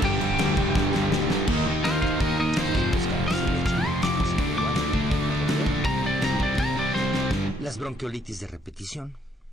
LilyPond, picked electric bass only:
\new Staff \with { instrumentName = "Picked electric bass" } { \clef bass \time 4/4 \key g \minor \tempo 4 = 164 g,,8 g,,8 d,8 f,,8 g,8 g,,8 d,8 g,8 | ees,8 ees,8 ees,8 ees,8 ees,4 ees,8 f,,8 | f,,4 f,,8 f,,8 f,,8 f,,8 f,,8 f,,8 | d,8 d,8 d,8 d,8 d,4 d,8 bes,,8 |
c,4 c,8 c,8 c,8 c,8 c,8 c,8 | g,,8 r2. r8 | }